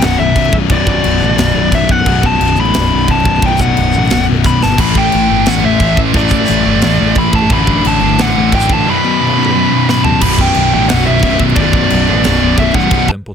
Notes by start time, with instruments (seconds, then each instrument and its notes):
Already playing: distorted electric guitar B1 F#2 B2
0.02 picked electric bass B0, distorted electric guitar B1 F#2 B2, lead electric guitar F#5, snare, china
0.19 picked electric bass B0, distorted electric guitar B1 F#2 B2, lead electric guitar E5
0.36 picked electric bass B0, distorted electric guitar B1 F#2 B2, kick, china
0.53 picked electric bass B0, distorted electric guitar B1 F#2 B2, kick
0.69 picked electric bass B0, distorted electric guitar B1 F#2 B2, lead electric guitar D5, kick, china
0.86 distorted electric guitar B1 F#2 B2, kick
1.03 picked electric bass B0, distorted electric guitar B1 F#2 B2, china
1.21 picked electric bass A1, distorted electric guitar B1 F#2 B2
1.38 picked electric bass B0, distorted electric guitar B1 F#2 B2, snare, china
1.55 picked electric bass B0, distorted electric guitar B1 F#2 B2
1.72 picked electric bass B0, distorted electric guitar B1 F#2 B2, lead electric guitar E5, kick, china
1.88 picked electric bass B0, distorted electric guitar B1 F#2 B2, lead electric guitar F#5, kick
2.06 picked electric bass B0, distorted electric guitar B1 F#2 B2, kick, china
2.22 distorted electric guitar B1 F#2 B2, kick
2.26 lead electric guitar A5
2.39 picked electric bass B0, distorted electric guitar B1 F#2 B2, china
2.56 picked electric bass A1, distorted electric guitar B1 F#2 B2
2.61 lead electric guitar B5
2.74 picked electric bass B0, distorted electric guitar B1 F#2 B2, snare, china
2.90 picked electric bass B0, distorted electric guitar B1 F#2 B2
3.07 picked electric bass B0, distorted electric guitar B1 F#2 B2, kick, china
3.11 lead electric guitar A5
3.25 picked electric bass B0, distorted electric guitar B1 F#2 B2, kick
3.42 picked electric bass B0, distorted electric guitar B1 F#2 B2, lead electric guitar G5, kick, china
3.59 distorted electric guitar B1 F#2 B2, lead electric guitar F#5, kick
3.77 picked electric bass B0, distorted electric guitar B1 F#2 B2, china
3.95 picked electric bass A1, distorted electric guitar B1 F#2 B2
4.10 picked electric bass B0, distorted electric guitar B1 F#2 B2, snare, china
4.29 picked electric bass B0, distorted electric guitar B1 F#2 B2
4.44 picked electric bass B0, distorted electric guitar B1 F#2 B2, lead electric guitar B5, kick, china
4.62 picked electric bass G1, distorted electric guitar B1 F#2 B2, lead electric guitar A5, snare
4.78 picked electric bass A1, distorted electric guitar A2 E3 A3, lead electric guitar B5, kick, china, splash, crash
4.95 distorted electric guitar A2 E3 A3, lead electric guitar G5, kick
5.12 picked electric bass A1, distorted electric guitar A2 E3 A3, china
5.30 picked electric bass G1, distorted electric guitar A2 E3 A3
5.46 picked electric bass A1, distorted electric guitar A2 E3 A3, lead electric guitar F#5, snare, china
5.64 picked electric bass A1, distorted electric guitar A2 E3 A3, lead electric guitar E5
5.80 picked electric bass A1, distorted electric guitar A2 E3 A3, kick, china
5.97 picked electric bass A1, distorted electric guitar A2 E3 A3, kick
6.13 picked electric bass A1, distorted electric guitar A2 E3 A3, lead electric guitar D5, kick, china
6.31 distorted electric guitar A2 E3 A3, kick
6.48 picked electric bass A1, distorted electric guitar A2 E3 A3, china
6.65 picked electric bass G1, distorted electric guitar A2 E3 A3
6.81 picked electric bass A1, distorted electric guitar A2 E3 A3, snare, china
7.00 picked electric bass A1, distorted electric guitar A2 E3 A3
7.15 picked electric bass A1, distorted electric guitar A2 E3 A3, lead electric guitar B5, kick, china
7.33 picked electric bass A1, distorted electric guitar A2 E3 A3, lead electric guitar A5, kick
7.48 picked electric bass A1, distorted electric guitar D2 A2 D3, kick, china
7.53 lead electric guitar B5
7.66 distorted electric guitar D2 A2 D3, kick
7.82 picked electric bass A1, distorted electric guitar D2 A2 D3, china
7.87 lead electric guitar A5
7.99 picked electric bass G1, distorted electric guitar D2 A2 D3
8.17 picked electric bass A1, distorted electric guitar D2 A2 D3, snare, china
8.21 lead electric guitar F#5
8.36 picked electric bass A1, distorted electric guitar D2 A2 D3
8.52 picked electric bass A1, distorted electric guitar D2 A2 D3, lead electric guitar G5, kick, china
8.69 picked electric bass A1, distorted electric guitar D2 A2 D3, lead electric guitar A5, kick
8.87 distorted electric guitar B1 F#2 B2, lead electric guitar B5
9.04 distorted electric guitar B1 F#2 B2
9.21 distorted electric guitar B1 F#2 B2
9.38 distorted electric guitar B1 F#2 B2
9.55 distorted electric guitar B1 F#2 B2
9.72 distorted electric guitar B1 F#2 B2
9.89 distorted electric guitar B1 F#2 B2, lead electric guitar B5, snare
10.05 distorted electric guitar B1 F#2 B2, lead electric guitar A5, floor tom
10.21 picked electric bass B0, distorted electric guitar B1 F#2 B2, lead electric guitar B5, kick, crash, china
10.38 distorted electric guitar B1 F#2 B2, lead electric guitar G5, kick
10.55 picked electric bass B0, distorted electric guitar B1 F#2 B2, china
10.74 picked electric bass A1, distorted electric guitar B1 F#2 B2, lead electric guitar G5
10.89 picked electric bass B0, distorted electric guitar B1 F#2 B2, lead electric guitar F#5, snare, china
11.06 picked electric bass B0, distorted electric guitar B1 F#2 B2, lead electric guitar E5
11.23 picked electric bass B0, distorted electric guitar B1 F#2 B2, kick, china
11.40 picked electric bass B0, distorted electric guitar B1 F#2 B2, kick
11.56 picked electric bass B0, distorted electric guitar B1 F#2 B2, lead electric guitar D5, kick, china
11.73 distorted electric guitar B1 F#2 B2, kick
11.90 picked electric bass B0, distorted electric guitar B1 F#2 B2, china
12.08 picked electric bass A1, distorted electric guitar B1 F#2 B2
12.24 picked electric bass B0, distorted electric guitar B1 F#2 B2, snare, china
12.41 picked electric bass B0, distorted electric guitar B1 F#2 B2
12.58 picked electric bass B0, distorted electric guitar B1 F#2 B2, lead electric guitar E5, kick, china
12.74 picked electric bass B0, distorted electric guitar B1 F#2 B2, lead electric guitar F#5, kick
12.91 picked electric bass B0, distorted electric guitar B1 F#2 B2, kick, china
13.08 kick